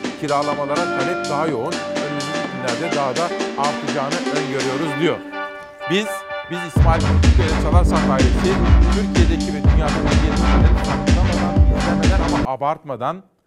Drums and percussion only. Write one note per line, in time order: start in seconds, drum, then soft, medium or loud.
0.04 kick loud
0.04 snare medium
0.28 open hi-hat loud
0.42 open hi-hat medium
0.52 kick loud
0.76 snare medium
0.76 open hi-hat loud
1.00 kick loud
1.00 snare medium
1.24 open hi-hat loud
1.48 kick loud
1.72 snare medium
1.72 open hi-hat loud
1.96 kick loud
1.96 snare medium
2.20 open hi-hat loud
2.34 snare medium
2.44 kick loud
2.68 snare medium
2.68 open hi-hat loud
2.92 kick loud
2.92 snare medium
3.16 snare medium
3.16 open hi-hat loud
3.40 kick loud
3.40 snare medium
3.64 snare medium
3.64 open hi-hat loud
3.88 kick loud
3.88 snare medium
4.12 snare medium
4.12 open hi-hat loud
4.26 open hi-hat medium
4.36 kick loud
4.36 snare medium
4.60 snare medium
4.60 open hi-hat loud
6.76 kick loud
7.00 open hi-hat loud
7.24 kick loud
7.24 snare loud
7.48 open hi-hat loud
7.72 kick loud
7.96 open hi-hat loud
8.20 kick loud
8.20 snare loud
8.44 open hi-hat loud
8.68 kick loud
8.82 snare soft
8.92 open hi-hat loud
9.16 kick loud
9.16 snare loud
9.40 open hi-hat loud
9.64 kick loud
9.88 open hi-hat loud
10.12 kick loud
10.12 snare loud
10.36 open hi-hat loud
10.60 kick loud
10.84 open hi-hat loud
11.08 kick loud
11.08 snare loud
11.32 open hi-hat loud
11.56 kick loud
11.80 open hi-hat loud
12.04 kick loud
12.04 snare loud
12.28 open hi-hat loud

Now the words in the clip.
Kiralamalara talep daha yoğun, önümüzdeki günlerde daha da artacağını öngörüyoruz diyor. Biz, biz İsmail Küçükkaya ile Çalar Saat ailesi Türkiye'deki ve dünyadaki gelişmeleri saklamadan, gizlemeden ama abartmadan